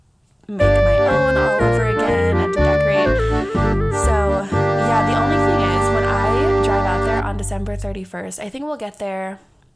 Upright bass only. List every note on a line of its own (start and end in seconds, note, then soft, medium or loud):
0.61 0.90 G1 medium
1.11 1.40 D2 medium
1.60 1.89 A#1 medium
2.08 2.37 F2 medium
2.58 2.87 D2 medium
3.06 3.35 A1 medium
3.55 3.84 G1 medium
4.03 4.32 D2 medium
4.52 7.90 G1 medium